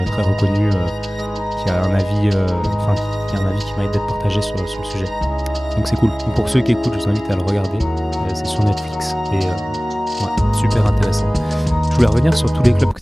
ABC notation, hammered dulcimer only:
X:1
M:4/4
L:1/16
Q:1/4=93
K:G#m
V:1 name="Hammered dulcimer" clef=bass
G,2 G,2 G, G2 G, D2 G,2 G G,2 D | G,2 G,2 G, G2 G, D2 G,2 G G,2 D | G,2 G,2 G, G2 G, E2 G,2 G G,2 E | F,2 F,2 F, F2 F, D z F A, d D z A, |
G,2 G,2 G, G2 G, D2 G,2 G G,2 D |]